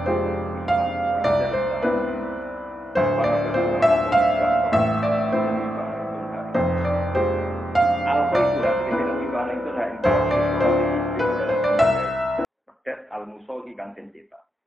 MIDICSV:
0, 0, Header, 1, 2, 480
1, 0, Start_track
1, 0, Key_signature, 0, "major"
1, 0, Tempo, 595238
1, 1012, Time_signature, 3, 2, 24, 8
1, 1012, Tempo, 576369
1, 3412, Tempo, 603015
1, 6292, Tempo, 578592
1, 10187, End_track
2, 0, Start_track
2, 0, Title_t, "Upright piano"
2, 0, Program_c, 0, 0
2, 0, Control_c, 0, 64, 127
2, 0, Note_on_c, 0, 29, 53
2, 0, Note_on_c, 0, 41, 59
2, 0, Note_on_c, 0, 72, 73
2, 0, Note_on_c, 0, 74, 79
2, 48, Note_off_c, 0, 72, 0
2, 48, Note_on_c, 0, 72, 67
2, 56, Note_on_c, 0, 65, 38
2, 58, Note_on_c, 0, 56, 42
2, 65, Note_on_c, 0, 67, 51
2, 549, Note_on_c, 0, 77, 95
2, 550, Note_off_c, 0, 72, 0
2, 983, Note_off_c, 0, 41, 0
2, 984, Note_off_c, 0, 29, 0
2, 985, Note_off_c, 0, 65, 0
2, 986, Note_off_c, 0, 56, 0
2, 986, Note_off_c, 0, 77, 0
2, 990, Note_off_c, 0, 67, 0
2, 1001, Note_off_c, 0, 74, 0
2, 1001, Note_on_c, 0, 74, 94
2, 1006, Note_on_c, 0, 36, 65
2, 1023, Control_c, 0, 64, 0
2, 1157, Control_c, 0, 64, 127
2, 1244, Note_on_c, 0, 72, 74
2, 1257, Note_off_c, 0, 74, 0
2, 1473, Note_off_c, 0, 72, 0
2, 1486, Note_on_c, 0, 71, 69
2, 1492, Note_on_c, 0, 59, 44
2, 1498, Note_on_c, 0, 64, 49
2, 1499, Note_on_c, 0, 60, 46
2, 1933, Note_off_c, 0, 71, 0
2, 2410, Note_off_c, 0, 36, 0
2, 2415, Note_off_c, 0, 59, 0
2, 2419, Note_off_c, 0, 60, 0
2, 2419, Note_off_c, 0, 64, 0
2, 2427, Note_on_c, 0, 72, 86
2, 2436, Note_on_c, 0, 26, 58
2, 2437, Note_on_c, 0, 38, 69
2, 2458, Control_c, 0, 64, 0
2, 2619, Control_c, 0, 64, 127
2, 2663, Note_on_c, 0, 74, 86
2, 2685, Note_off_c, 0, 72, 0
2, 2916, Note_on_c, 0, 72, 83
2, 2923, Note_off_c, 0, 74, 0
2, 2923, Note_on_c, 0, 62, 43
2, 2926, Note_on_c, 0, 60, 45
2, 2933, Note_on_c, 0, 65, 54
2, 3151, Note_on_c, 0, 76, 99
2, 3171, Note_off_c, 0, 72, 0
2, 3399, Note_on_c, 0, 77, 105
2, 3412, Note_off_c, 0, 76, 0
2, 3847, Note_off_c, 0, 77, 0
2, 3849, Note_off_c, 0, 26, 0
2, 3849, Note_off_c, 0, 38, 0
2, 3855, Note_off_c, 0, 62, 0
2, 3856, Note_off_c, 0, 60, 0
2, 3860, Note_off_c, 0, 65, 0
2, 3876, Note_on_c, 0, 45, 62
2, 3880, Note_on_c, 0, 33, 65
2, 3883, Note_on_c, 0, 76, 96
2, 3895, Control_c, 0, 64, 0
2, 4048, Control_c, 0, 64, 127
2, 4106, Note_off_c, 0, 76, 0
2, 4121, Note_on_c, 0, 74, 73
2, 4347, Note_off_c, 0, 74, 0
2, 4357, Note_on_c, 0, 57, 41
2, 4357, Note_on_c, 0, 72, 70
2, 4361, Note_on_c, 0, 60, 39
2, 4365, Note_on_c, 0, 64, 43
2, 4815, Note_off_c, 0, 72, 0
2, 5300, Note_off_c, 0, 45, 0
2, 5302, Note_off_c, 0, 33, 0
2, 5302, Note_off_c, 0, 57, 0
2, 5304, Note_off_c, 0, 60, 0
2, 5307, Note_off_c, 0, 64, 0
2, 5328, Note_on_c, 0, 72, 81
2, 5329, Note_on_c, 0, 41, 60
2, 5332, Note_on_c, 0, 29, 55
2, 5346, Control_c, 0, 64, 0
2, 5484, Control_c, 0, 64, 127
2, 5556, Note_off_c, 0, 72, 0
2, 5569, Note_on_c, 0, 74, 70
2, 5809, Note_on_c, 0, 56, 42
2, 5809, Note_on_c, 0, 72, 82
2, 5812, Note_on_c, 0, 67, 50
2, 5815, Note_on_c, 0, 65, 38
2, 5820, Note_off_c, 0, 74, 0
2, 6257, Note_off_c, 0, 72, 0
2, 6290, Note_on_c, 0, 77, 100
2, 6742, Note_off_c, 0, 41, 0
2, 6744, Note_off_c, 0, 29, 0
2, 6744, Note_off_c, 0, 77, 0
2, 6745, Note_off_c, 0, 56, 0
2, 6747, Note_off_c, 0, 67, 0
2, 6749, Note_off_c, 0, 65, 0
2, 6766, Note_on_c, 0, 36, 64
2, 6784, Note_on_c, 0, 74, 97
2, 6791, Control_c, 0, 64, 0
2, 6944, Control_c, 0, 64, 127
2, 7018, Note_on_c, 0, 72, 77
2, 7029, Note_off_c, 0, 74, 0
2, 7249, Note_on_c, 0, 71, 68
2, 7252, Note_on_c, 0, 59, 45
2, 7260, Note_on_c, 0, 60, 44
2, 7260, Note_on_c, 0, 64, 50
2, 7266, Note_off_c, 0, 72, 0
2, 7695, Note_off_c, 0, 71, 0
2, 8163, Note_off_c, 0, 36, 0
2, 8171, Note_off_c, 0, 59, 0
2, 8176, Note_off_c, 0, 60, 0
2, 8176, Note_off_c, 0, 64, 0
2, 8185, Note_on_c, 0, 72, 95
2, 8196, Note_on_c, 0, 38, 76
2, 8200, Note_on_c, 0, 26, 69
2, 8214, Control_c, 0, 64, 0
2, 8355, Control_c, 0, 64, 127
2, 8410, Note_on_c, 0, 74, 86
2, 8437, Note_off_c, 0, 72, 0
2, 8656, Note_on_c, 0, 72, 89
2, 8669, Note_off_c, 0, 74, 0
2, 8680, Note_on_c, 0, 60, 54
2, 8688, Note_on_c, 0, 65, 49
2, 8689, Note_on_c, 0, 62, 43
2, 9111, Note_off_c, 0, 72, 0
2, 9144, Note_on_c, 0, 71, 90
2, 9390, Note_on_c, 0, 72, 76
2, 9397, Note_off_c, 0, 71, 0
2, 9505, Note_off_c, 0, 72, 0
2, 9513, Note_on_c, 0, 74, 89
2, 9601, Note_off_c, 0, 38, 0
2, 9603, Note_off_c, 0, 26, 0
2, 9611, Note_off_c, 0, 60, 0
2, 9615, Note_off_c, 0, 65, 0
2, 9616, Note_off_c, 0, 62, 0
2, 9628, Note_off_c, 0, 74, 0
2, 9639, Note_on_c, 0, 76, 107
2, 9649, Note_on_c, 0, 36, 65
2, 9650, Control_c, 0, 64, 0
2, 9813, Control_c, 0, 64, 127
2, 10129, Note_on_c, 0, 71, 44
2, 10132, Note_on_c, 0, 60, 43
2, 10133, Note_on_c, 0, 64, 46
2, 10187, Note_off_c, 0, 36, 0
2, 10187, Note_off_c, 0, 60, 0
2, 10187, Note_off_c, 0, 64, 0
2, 10187, Note_off_c, 0, 71, 0
2, 10187, Note_off_c, 0, 76, 0
2, 10187, End_track
0, 0, End_of_file